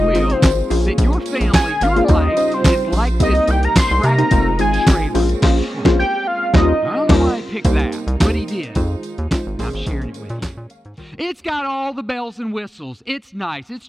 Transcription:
Already playing: F1 A#2 F3 G#3 D#4 D#5
0.15 G#1 G#3 C4 D#4 F4 C5, closed hi-hat, tambourine
0.30 C5, closed hi-hat
0.42 G#1, kick, snare, clap, closed hi-hat, tambourine
0.70 A#1 A#3 C#4 F4 G#4 C5, open hi-hat, tambourine
0.85 closed hi-hat
0.98 A#1, kick, closed hi-hat, tambourine
1.13 closed hi-hat
1.26 closed hi-hat, tambourine
1.41 A#1, closed hi-hat, tambourine
1.54 G#5, kick, snare, clap, closed hi-hat, tambourine
1.68 tambourine
1.81 G#1 F5, closed hi-hat, tambourine
1.96 A#3 C#4 F4 G#4 C5, closed hi-hat
2.04 D5
2.08 D#2 C#3 G3 C#4 D#4 F4 C5 D#5, kick, closed hi-hat, tambourine
2.37 G3 C#4 D#4 F4 C5, closed hi-hat, tambourine
2.52 C5, closed hi-hat
2.64 kick, snare, clap, closed hi-hat, tambourine
2.92 A#1, open hi-hat, tambourine
3.07 closed hi-hat, tambourine
3.19 C2 C3 G3 A#3 C4 D#4 G4 B4 D#5, kick, closed hi-hat, tambourine
3.27 C5
3.35 closed hi-hat
3.48 C2 G5, closed hi-hat, tambourine
3.63 A#5, closed hi-hat
3.76 C6, kick, snare, clap, closed hi-hat, tambourine
3.90 C2, tambourine
4.03 C3 A#5, closed hi-hat, tambourine
4.18 A#3 C4 D#4 G4 C5, closed hi-hat
4.31 F1 F3 G#3 C4 D#4 F4 C5, kick, closed hi-hat, tambourine
4.59 G#1 G#3 C4 D#4 F4 C5 G#5, closed hi-hat, tambourine
4.73 closed hi-hat, tambourine
4.87 G#1, kick, snare, clap, closed hi-hat, tambourine
5.14 A#1 G#3 A#3 C#4 F4 G#4 C5, open hi-hat, tambourine
5.29 closed hi-hat, tambourine
5.42 A#1 A#3 C#4 F4 G#4 C5, kick, snare, crash
5.85 A#1 A#3 C#4 F4 G#4 C5, kick, snare
5.99 G5
6.27 F5
6.54 D#2 C#3 G3 C4 C#4 D#4 F4 A#4 C5 D#5, kick, snare
7.09 D#2 G3 C#4 D#4 F4 A#4 C5, kick, snare, crash
7.65 C2 C3 G3 A#3 D#4 G4 C5, kick, closed hi-hat, tambourine
7.79 closed hi-hat
7.92 closed hi-hat, tambourine
8.07 C2, closed hi-hat
8.20 D#2 A#3 D#4 G4 C5, kick, snare, clap, closed hi-hat, tambourine
8.48 closed hi-hat, tambourine
8.63 closed hi-hat
8.75 F2 D#3 F3 G#3 D#4 F4 C5, kick, closed hi-hat, tambourine
9.03 closed hi-hat, tambourine
9.18 D#2, closed hi-hat
9.31 G#3 D#4 F4 C5, kick, snare, clap, closed hi-hat, tambourine
9.46 G#1
9.59 A#1 G#3 A#3 C#4 G#4 C5, open hi-hat, tambourine
9.73 G#1, closed hi-hat, tambourine
9.86 A#1, kick, closed hi-hat, tambourine
10.02 closed hi-hat
10.14 closed hi-hat, tambourine
10.29 A#2, closed hi-hat, tambourine
10.42 A#2 C#5, kick, snare, clap, closed hi-hat, tambourine
10.57 A#2
10.70 F5, closed hi-hat, tambourine
10.85 G#2 G#5, closed hi-hat
10.97 C#3 D#3 G3 C#4 F4 C5, kick, closed hi-hat, tambourine
11.25 closed hi-hat, tambourine
11.40 D#2, closed hi-hat, tambourine
11.53 D#2 G3 C#4 F4 C5, kick, clap, closed hi-hat, tambourine
11.81 C#2, clap, open hi-hat, tambourine
11.96 clap, closed hi-hat

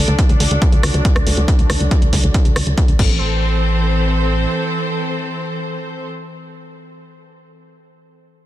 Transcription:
Already playing: F#3 D4 A4 D5
0.08 D2, closed hi-hat
0.19 kick, closed hi-hat
0.29 D2, closed hi-hat
0.40 D2, open hi-hat
0.51 D2, closed hi-hat
0.62 kick, closed hi-hat
0.72 D2, closed hi-hat
0.83 D2, cross-stick, open hi-hat
0.94 D2, closed hi-hat
1.05 kick, closed hi-hat
1.16 D2, cross-stick, closed hi-hat
1.26 D2, open hi-hat
1.37 D2, closed hi-hat
1.48 kick, closed hi-hat
1.59 D2, closed hi-hat
1.70 D2, cross-stick, open hi-hat
1.80 D2, closed hi-hat
1.91 kick, closed hi-hat
2.02 D2, closed hi-hat
2.13 D2, kick, open hi-hat
2.24 D2, closed hi-hat
2.34 kick, closed hi-hat
2.45 D2, closed hi-hat
2.56 D2, cross-stick, open hi-hat
2.67 D2, closed hi-hat
2.78 kick, closed hi-hat
2.88 D2, closed hi-hat
2.99 A1 E3 C4 A4 C5, kick, crash

